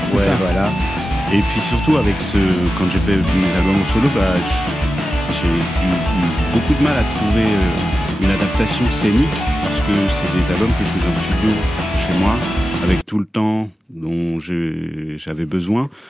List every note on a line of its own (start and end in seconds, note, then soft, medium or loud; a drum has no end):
0.00 0.17 A1 medium
0.00 0.16 E2 medium
0.00 0.15 B2 medium
0.00 0.16 E3 medium
0.00 0.17 G#3 medium
0.00 0.17 B3 loud
0.00 0.15 E4 medium
0.00 0.18 E4 loud
0.00 snare loud
0.16 0.32 B1 medium
0.16 0.31 B2 medium
0.16 0.78 B2 loud
0.16 0.79 D#3 medium
0.16 0.31 F#3 medium
0.16 0.79 F#3 medium
0.16 0.32 B3 loud
0.16 0.80 B3 loud
0.16 0.80 D#4 loud
0.16 kick loud
0.16 crash medium
0.32 0.48 B1 medium
0.32 0.47 B2 medium
0.32 0.47 F#3 loud
0.32 0.48 B3 loud
0.32 snare loud
0.48 0.63 B1 medium
0.48 0.62 B2 medium
0.48 0.63 F#3 medium
0.48 0.66 G5 loud
0.48 kick loud
0.48 crash medium
0.64 0.80 D#2 loud
0.64 0.78 B2 medium
0.64 0.78 F#3 medium
0.64 0.95 A5 medium
0.64 snare loud
0.79 0.94 E1 loud
0.79 0.94 E2 medium
0.79 0.94 B2 loud
0.79 1.41 E3 medium
0.79 0.94 E3 loud
0.79 1.41 G#3 loud
0.79 1.42 B3 loud
0.79 1.42 E4 loud
0.79 kick loud
0.79 crash medium
0.95 1.10 E1 loud
0.95 1.09 E2 medium
0.95 1.09 B2 medium
0.95 1.27 G5 loud
0.95 snare loud
1.10 1.25 C#2 medium
1.10 1.25 E2 loud
1.10 1.25 B2 loud
1.10 1.25 E3 loud
1.10 kick loud
1.10 crash medium
1.26 1.41 E1 medium
1.26 1.40 E2 medium
1.26 1.41 B2 medium
1.26 2.03 A5 loud
1.26 snare loud
1.41 1.56 A1 loud
1.41 2.02 A2 medium
1.41 1.56 A2 medium
1.41 2.01 E3 medium
1.41 1.57 E3 medium
1.41 1.57 A3 loud
1.41 2.03 A3 loud
1.41 2.04 C#4 loud
1.41 2.04 E4 loud
1.41 kick loud
1.41 crash medium
1.57 1.72 A1 medium
1.57 1.72 A2 loud
1.57 1.72 E3 medium
1.57 1.73 A3 loud
1.57 snare loud
1.73 1.87 A1 medium
1.73 1.87 A2 medium
1.73 1.88 E3 medium
1.73 kick loud
1.73 crash medium
1.89 2.03 E1 loud
1.89 2.03 A2 medium
1.89 2.03 E3 medium
1.89 snare loud
2.02 2.18 E1 loud
2.02 2.18 E2 medium
2.02 2.19 B2 loud
2.02 2.64 E3 loud
2.02 2.19 E3 loud
2.02 2.64 G#3 loud
2.02 2.65 B3 loud
2.02 2.66 E4 loud
2.02 kick loud
2.02 crash medium
2.19 2.33 E1 medium
2.19 2.33 E2 medium
2.19 2.34 B2 medium
2.19 snare loud
2.34 2.49 C#2 medium
2.34 2.49 E2 loud
2.34 2.49 B2 loud
2.34 2.50 E3 loud
2.34 kick loud
2.34 crash medium
2.50 2.64 E1 medium
2.50 2.64 E2 medium
2.50 2.64 B2 medium
2.50 snare loud
2.65 2.79 A1 medium
2.65 3.26 A2 medium
2.65 2.80 A2 medium
2.65 3.26 E3 loud
2.65 2.80 E3 loud
2.65 3.27 A3 loud
2.65 2.81 A3 loud
2.65 3.28 C#4 loud
2.65 3.28 E4 medium
2.65 kick loud
2.65 snare medium
2.80 2.95 A1 medium
2.80 2.95 A2 medium
2.80 2.96 E3 loud
2.80 2.96 A3 loud
2.80 high tom medium
2.96 3.11 A1 loud
2.96 3.11 A2 medium
2.96 3.11 E3 medium
2.96 kick loud
2.96 mid tom loud
3.12 3.26 E1 medium
3.12 3.26 A2 medium
3.12 3.27 E3 medium
3.12 floor tom medium
3.24 3.38 D2 loud
3.24 4.35 D3 medium
3.24 3.28 C#5 medium
3.24 kick loud
3.24 crash loud
3.24 crash medium
3.28 3.88 D3 medium
3.28 4.35 A3 loud
3.28 3.90 A3 loud
3.28 4.35 D4 loud
3.28 3.42 D4 medium
3.28 3.90 D4 loud
3.28 4.33 F#4 loud
3.28 3.42 D5 medium
3.43 3.54 D2 loud
3.43 3.58 D4 medium
3.43 3.59 D5 medium
3.43 snare loud
3.58 3.69 A2 medium
3.58 3.73 A4 medium
3.58 3.74 A5 loud
3.58 kick loud
3.58 crash medium
3.74 3.84 D2 loud
3.74 3.88 G#4 medium
3.74 3.89 G#5 loud
3.74 snare loud
3.89 4.00 D2 medium
3.89 4.49 D3 medium
3.89 4.50 A3 medium
3.89 4.51 D4 medium
3.89 4.02 A4 medium
3.89 4.03 A5 loud
3.89 kick loud
3.89 crash medium
4.03 4.15 D2 loud
4.03 4.40 G#4 medium
4.03 4.44 G#5 loud
4.03 snare loud
4.20 4.31 D2 loud
4.20 kick loud
4.20 crash medium
4.34 4.47 D2 loud
4.34 4.48 D3 medium
4.34 4.49 A3 medium
4.34 4.51 D4 medium
4.34 4.50 F#4 loud
4.34 snare loud
4.42 4.65 F#4 medium
4.42 4.67 F#5 loud
4.50 4.62 D2 loud
4.50 5.58 D3 medium
4.50 5.12 D3 medium
4.50 5.59 A3 loud
4.50 5.12 A3 loud
4.50 5.59 D4 loud
4.50 5.13 D4 loud
4.50 5.60 F#4 loud
4.50 kick loud
4.50 crash medium
4.66 4.78 D2 loud
4.66 4.82 D4 medium
4.66 4.82 D5 loud
4.66 snare loud
4.81 4.93 D2 medium
4.81 4.88 E4 medium
4.81 4.89 E5 loud
4.81 kick loud
4.81 crash medium
4.97 5.08 A2 loud
4.97 5.56 D4 medium
4.97 5.56 D5 loud
4.97 snare loud
5.12 5.23 B2 medium
5.12 5.59 D3 medium
5.12 5.59 A3 medium
5.12 5.60 D4 medium
5.12 kick loud
5.12 crash medium
5.29 5.40 D2 medium
5.29 snare loud
5.44 5.55 B2 loud
5.44 kick loud
5.44 crash medium
5.59 5.70 E1 loud
5.59 6.22 E2 loud
5.59 6.21 B2 loud
5.59 6.66 E3 loud
5.59 6.20 E3 loud
5.59 6.67 G#3 loud
5.59 6.68 B3 loud
5.59 6.68 E4 loud
5.59 snare loud
5.76 5.86 E1 loud
5.76 5.90 E4 medium
5.76 5.90 E5 loud
5.76 kick loud
5.76 crash medium
5.91 6.02 E1 loud
5.91 6.05 E4 medium
5.91 6.07 E5 loud
5.91 snare loud
6.06 6.17 B1 medium
6.06 6.20 A4 medium
6.06 6.22 A5 loud
6.06 kick loud
6.06 crash medium
6.21 6.33 E1 medium
6.21 6.82 E2 medium
6.21 6.83 B2 medium
6.21 6.82 E3 loud
6.21 6.37 G#4 medium
6.21 6.38 G#5 medium
6.21 snare loud
6.37 6.48 E1 loud
6.37 6.52 A4 medium
6.37 6.54 A5 loud
6.37 kick loud
6.37 crash medium
6.53 6.64 E1 medium
6.53 6.90 G#4 medium
6.53 6.90 G#5 loud
6.53 snare loud
6.67 6.79 E1 loud
6.67 6.81 E3 medium
6.67 6.83 G#3 medium
6.67 6.83 B3 medium
6.67 6.84 E4 medium
6.67 kick loud
6.67 crash medium
6.83 6.95 E1 loud
6.83 7.44 E2 loud
6.83 7.45 B2 loud
6.83 7.91 E3 loud
6.83 7.45 E3 loud
6.83 7.91 G#3 medium
6.83 7.92 B3 loud
6.83 7.92 E4 loud
6.83 snare loud
6.92 7.14 G#4 medium
6.92 7.16 G#5 loud
6.99 7.10 E1 loud
6.99 kick loud
6.99 crash medium
7.14 7.26 E1 medium
7.14 7.29 F#4 medium
7.14 7.30 F#5 medium
7.14 snare loud
7.30 7.41 E1 loud
7.30 7.44 E4 medium
7.30 7.46 E5 loud
7.30 kick loud
7.30 crash medium
7.45 7.56 B1 medium
7.45 8.08 E2 medium
7.45 8.08 B2 medium
7.45 8.07 E3 medium
7.45 8.04 G#4 medium
7.45 8.03 G#5 loud
7.45 snare loud
7.61 7.71 D2 loud
7.61 kick loud
7.61 crash medium
7.78 7.88 E1 medium
7.78 snare loud
7.92 8.14 D2 loud
7.92 8.07 E3 medium
7.92 8.07 G#3 medium
7.92 8.08 B3 medium
7.92 8.08 E4 medium
7.92 kick loud
7.92 crash medium
8.09 snare loud
8.23 8.34 D2 loud
8.23 8.84 D3 medium
8.23 9.31 D3 medium
8.23 9.32 A3 medium
8.23 8.85 A3 loud
8.23 8.39 D4 medium
8.23 8.86 D4 loud
8.23 9.32 D4 loud
8.23 9.31 F#4 loud
8.23 8.38 D5 medium
8.23 kick loud
8.23 crash medium
8.39 8.49 D2 loud
8.39 8.54 D4 medium
8.39 8.55 D5 medium
8.39 snare loud
8.54 8.65 A2 loud
8.54 8.69 A4 medium
8.54 8.70 A5 loud
8.54 kick loud
8.54 crash medium
8.69 8.80 D2 loud
8.69 8.85 G#4 medium
8.69 8.86 G#5 medium
8.69 snare loud
8.85 8.96 D2 loud
8.85 9.45 D3 medium
8.85 9.46 A3 medium
8.85 9.47 D4 loud
8.85 9.01 A4 medium
8.85 9.01 A5 loud
8.85 kick loud
8.85 crash medium
9.01 9.11 D2 medium
9.01 9.37 G#4 medium
9.01 9.41 G#5 loud
9.01 snare loud
9.16 9.27 D2 loud
9.16 kick loud
9.16 crash medium
9.31 9.42 D2 medium
9.31 9.46 D3 medium
9.31 9.47 A3 medium
9.31 9.47 D4 medium
9.31 9.46 F#4 loud
9.31 snare loud
9.41 9.62 F#4 medium
9.41 9.64 F#5 loud
9.46 9.58 D2 loud
9.46 10.07 D3 loud
9.46 10.53 D3 loud
9.46 10.08 A3 loud
9.46 10.55 A3 loud
9.46 10.09 D4 loud
9.46 10.55 D4 loud
9.46 kick loud
9.46 crash medium
9.50 10.56 F#4 loud
9.63 9.73 D2 loud
9.63 9.79 D4 medium
9.63 9.81 D5 medium
9.63 snare loud
9.77 9.88 D2 medium
9.77 9.95 E5 medium
9.77 kick loud
9.77 crash medium
9.82 9.94 E4 medium
9.94 10.04 A2 loud
9.94 10.53 D4 medium
9.94 10.53 D5 medium
9.94 snare loud
10.08 10.19 B2 loud
10.08 10.54 D3 medium
10.08 10.55 A3 medium
10.08 10.55 D4 medium
10.08 kick loud
10.08 crash medium
10.24 10.35 D2 loud
10.24 snare loud
10.38 10.50 D2 loud
10.38 kick loud
10.38 crash medium
10.53 10.66 E1 loud
10.53 11.19 E2 loud
10.53 11.16 B2 loud
10.53 11.61 E3 medium
10.53 11.16 E3 loud
10.53 11.62 G#3 loud
10.53 11.63 B3 loud
10.53 11.64 E4 loud
10.53 snare loud
10.69 10.81 E1 loud
10.69 kick loud
10.69 crash medium
10.86 10.98 E1 medium
10.86 snare loud
11.00 11.12 B1 loud
11.00 11.16 E4 medium
11.00 11.18 E5 loud
11.00 kick loud
11.00 crash medium
11.16 11.28 E1 loud
11.16 11.78 E2 medium
11.16 11.79 B2 medium
11.16 11.78 E3 loud
11.16 11.32 F#4 medium
11.16 11.33 F#5 medium
11.16 snare loud
11.31 11.43 E1 medium
11.31 11.76 G#4 medium
11.31 11.80 G#5 loud
11.31 kick loud
11.31 crash medium
11.48 11.60 E1 loud
11.48 snare loud
11.62 11.74 E1 medium
11.62 11.76 E3 medium
11.62 11.77 G#3 medium
11.62 11.79 B3 medium
11.62 11.79 E4 medium
11.62 kick loud
11.62 crash medium
11.77 11.90 E1 loud
11.77 12.41 E2 loud
11.77 12.41 B2 medium
11.77 12.86 E3 loud
11.77 12.41 E3 loud
11.77 12.87 G#3 loud
11.77 12.88 B3 loud
11.77 12.08 E4 medium
11.77 12.88 E4 loud
11.77 12.12 E5 medium
11.77 snare loud
11.94 12.05 E1 loud
11.94 kick loud
11.94 crash medium
12.11 12.22 E1 medium
12.11 12.25 C#4 medium
12.11 12.26 C#5 medium
12.11 snare loud
12.25 12.36 E1 loud
12.25 12.40 D4 medium
12.25 12.45 D5 medium
12.25 kick loud
12.25 crash medium
12.42 12.53 B1 medium
12.42 13.01 E2 medium
12.42 13.01 B2 medium
12.42 13.01 E3 medium
12.42 13.01 E4 medium
12.42 13.01 E5 medium
12.42 snare loud
12.57 12.68 D2 medium
12.57 kick loud
12.57 crash medium
12.74 12.85 E1 medium
12.74 snare loud
12.88 13.01 D2 medium
12.88 13.01 E3 medium
12.88 13.01 G#3 medium
12.88 13.01 B3 medium
12.88 13.01 E4 medium
12.88 kick loud
12.88 snare medium